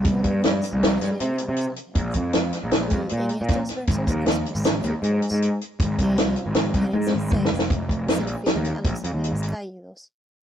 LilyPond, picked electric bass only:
\new Staff \with { instrumentName = "Picked electric bass" } { \clef bass \time 5/4 \key f \dorian \tempo 4 = 157 c,8 g,8 g,8 r16 c,8. g,16 r16 c8 r16 c8 r8. | bes,,8 f,8 f,8 r16 bes,,8. f,16 r16 bes,8 r16 bes,8 r8. | aes,,8 ees,8 ees,8 r16 aes,,8. ees,16 r16 aes,8 r16 aes,8 r8. | aes,,8 c,8 c,8 r16 aes,,8. c,16 r16 aes,8 aes,,8 g,,8 f,,8 |
f,,8 f,,8 f,16 bes,,8 r8 ees,8 r16 bes,,16 r16 f,16 ees,8 aes,,8. | }